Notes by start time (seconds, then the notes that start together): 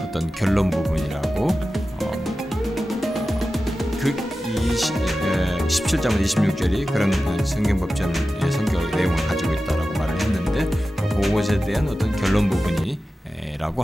Already playing: C#4 D#4 F4 F5, riser
0.21 closed hi-hat
0.34 C#5
0.46 D#3 A#3 D#4 F#4 D#5, kick, snare, closed hi-hat, shaker
0.59 F#3, muted clean electric guitar stroke, shaker
0.72 A#3 C#4 D#4 F#4 C#5, snare, closed hi-hat, shaker
0.85 kick, shaker
0.98 D#5, snare, closed hi-hat, shaker
1.10 A#3 F#5, shaker
1.23 A#3 D#4 F#4 D#5, muted clean electric guitar stroke, kick, snare, closed hi-hat, shaker
1.36 G#3 D#6, shaker
1.49 D#3, muted clean electric guitar stroke, kick, snare, closed hi-hat, shaker
1.62 F#3, shaker
1.74 G#3 A#3, kick, snare, closed hi-hat
1.88 shaker
2.00 C5, snare, closed hi-hat, shaker
2.13 A#3, shaker
2.26 A#3 C4 G#4, muted clean electric guitar stroke, snare, closed hi-hat
2.39 C4 G#5, shaker
2.52 G#2 G#4 A#4, kick, snare, closed hi-hat, shaker
2.64 D#3, muted clean electric guitar stroke, snare, shaker
2.77 G#3 D#4, snare, closed hi-hat, shaker
2.90 A#3 C4 G#4 A#4, snare, shaker
3.03 C4 D#5, snare, closed hi-hat, shaker
3.16 C4 G#4, snare, shaker
3.28 muted clean electric guitar stroke, kick, snare, closed hi-hat, shaker
3.41 A#3 G#5, snare, shaker
3.54 G#2, muted clean electric guitar stroke, kick, snare, closed hi-hat, shaker
3.67 D#3 G#3, snare, shaker
3.80 G#3 A#3 C4 G#4, kick, snare, closed hi-hat
3.93 snare, shaker
4.05 muted clean electric guitar stroke, snare, closed hi-hat, shaker
4.18 C4, snare, shaker
4.31 D#4, open hi-hat
4.44 G#5, shaker
4.57 D#2 A#3 D#4 F#4 A#4, kick, closed hi-hat, crash, shaker
4.70 muted clean electric guitar stroke, shaker
4.82 D#3 F#4 C#5, closed hi-hat
4.95 A#3 D#4 F#4 C5, kick, shaker
5.08 D#2, muted clean electric guitar stroke, clap, closed hi-hat, shaker
5.21 A#3 D#4 F#4 G#4, shaker
5.34 D#3 C#4, kick, closed hi-hat, shaker
5.46 D#4, shaker
5.59 D#2 A#3 D#4 F#4 G#4, muted clean electric guitar stroke, closed hi-hat, shaker
5.72 shaker
5.85 D#3 C#4 D#5, kick, closed hi-hat, shaker
5.98 A#3 C#4 D#4 F#4 A#4, shaker
6.11 D#2 D#4, clap, closed hi-hat, shaker
6.24 closed hi-hat, shaker
6.36 D#3 A#3 D#4 F#4 C#5, muted clean electric guitar stroke, closed hi-hat
6.49 D#4, shaker
6.62 C#2 C#4 D#4 F4 G#4, kick, closed hi-hat, shaker
6.75 muted clean electric guitar stroke, shaker
6.88 C#3 F4 C#5, closed hi-hat
7.00 C#4 D#4 F4 G#4, shaker
7.13 C#2, muted clean electric guitar stroke, clap, closed hi-hat, shaker
7.26 C#4 D#4 F4 G#4, shaker
7.39 C#3 C#4, kick, closed hi-hat, shaker
7.52 D#4, shaker
7.64 C#2 C#4 D#4 F4 A#4, muted clean electric guitar stroke, kick, closed hi-hat, shaker
7.77 shaker
7.90 C#3 C#4 D#5, kick, closed hi-hat, shaker
8.03 C#4 D#4 F4 G#4, shaker
8.15 C#2 D#4, clap, closed hi-hat, shaker
8.29 muted clean electric guitar stroke, closed hi-hat, shaker
8.41 C#3 C#4 D#4 F4 G#4 C#5, closed hi-hat
8.54 C#4, shaker
8.67 D#2 A#3 D#4 F#4 A#4, kick, closed hi-hat, shaker
8.80 muted clean electric guitar stroke, shaker
8.93 D#3 F#4 C#5, closed hi-hat
9.05 A#3 D#4 F#4 C5, kick, shaker
9.18 D#2, muted clean electric guitar stroke, clap, closed hi-hat, shaker
9.31 A#3 D#4 F#4 A#4, shaker
9.44 D#3 C#4, kick, closed hi-hat, shaker
9.57 D#4, shaker
9.69 D#2 A#3 D#4 F#4 C5, muted clean electric guitar stroke, closed hi-hat, shaker
9.82 shaker
9.95 D#3 C#4 D#5, kick, closed hi-hat, shaker
10.08 A#3 C#4 D#4 F#4 A#4, shaker
10.21 D#2 D#4, clap, closed hi-hat, shaker
10.34 closed hi-hat, shaker
10.46 G#1 C4 D#4 G#4 A#4, muted clean electric guitar stroke, closed hi-hat
10.59 D#4, shaker
10.72 kick, closed hi-hat, shaker
10.85 muted clean electric guitar stroke, shaker
10.98 G#2 C4 D#5, closed hi-hat, shaker
11.10 G#3 C4 D#4 G#4 C5, kick, closed hi-hat, shaker
11.23 G#1, muted clean electric guitar stroke, clap, closed hi-hat, shaker
11.36 C4 D#4 G#4 C5, shaker
11.49 G#2 A#3, kick, closed hi-hat, shaker
11.62 C4, shaker
11.75 G#1 C4 D#4 G#4 A#4, muted clean electric guitar stroke, kick, closed hi-hat, shaker
11.87 shaker
12.00 G#2 A#3 C5, kick, closed hi-hat, shaker
12.13 G#3 C4 D#4 G#4 A#4, shaker
12.26 G#1 A#3, clap, closed hi-hat, shaker
12.39 muted clean electric guitar stroke, closed hi-hat, shaker
12.51 G#2 C4 D#4 G#4 A#4 C5, kick, open hi-hat, shaker
12.65 G#3, shaker
12.77 D#2 A#3 D#4 F#4 A#4, kick, closed hi-hat, shaker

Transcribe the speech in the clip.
어떤 결론 부분이라고 어, 어, 어, 그 20, 17장부터 26절이 그런 성경 법전의 성격 내용을 가지고 있다라고 말을 했는데 그것에 대한 어떤 결론 부분이라고